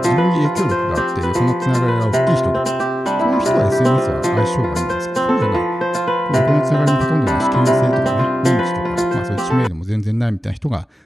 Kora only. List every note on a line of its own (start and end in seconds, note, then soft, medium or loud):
0.00 0.24 C4 medium
0.00 0.54 D4 medium
0.00 0.44 F4 medium
0.00 0.94 G4 medium
0.04 1.34 F3 medium
0.18 0.77 B4 medium
0.45 0.57 F4 medium
0.57 1.74 F4 medium
0.71 1.29 C5 medium
0.97 1.29 C4 medium
0.97 2.39 G4 medium
1.23 1.68 B4 medium
1.35 2.19 F3 medium
1.62 2.81 C5 medium
1.75 2.27 F4 medium
1.88 2.60 B4 medium
2.13 3.44 C3 medium
2.27 3.25 F4 medium
2.54 2.66 C4 medium
2.66 3.85 C4 medium
2.80 3.72 G4 medium
3.06 4.29 G3 medium
3.06 4.74 D4 medium
3.19 4.04 E4 medium
3.33 3.97 F4 medium
3.46 4.29 C3 medium
3.72 5.13 G4 medium
3.85 4.43 C4 medium
3.98 4.63 F4 medium
4.24 5.53 F3 medium
4.37 4.96 B4 medium
4.64 4.76 F4 medium
4.76 5.94 F4 medium
4.90 5.48 C5 medium
5.16 5.48 C4 medium
5.29 6.60 A4 medium
5.42 5.87 B4 medium
5.54 6.39 F3 medium
5.81 7.00 C5 medium
5.95 6.47 F4 medium
6.07 6.80 B4 medium
6.34 7.65 C3 medium
6.48 7.46 F4 medium
6.74 6.87 C4 medium
6.87 8.05 C4 medium
7.00 7.92 G4 medium
7.27 8.50 G3 medium
7.27 8.94 D4 medium
7.40 8.25 E4 medium
7.54 8.19 F4 medium
7.67 8.50 C3 medium
7.93 9.34 G4 medium
8.06 8.65 C4 medium
8.19 8.85 F4 medium
8.45 9.67 F3 medium
8.59 9.17 B4 medium
8.85 8.97 F4 medium
8.98 9.67 F4 medium
9.11 9.67 C5 medium
9.38 9.67 C4 medium
9.38 9.67 G4 medium
9.50 9.67 A4 medium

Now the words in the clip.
自分に影響力があって、横のつながりが大きい人とか、そういう人は SNS は相性がいいんですけど、そうじゃない。こう横のつながりもほとんどないし、権威性とかね、認知とか、まあそういう知名度も全然ないみたいな人が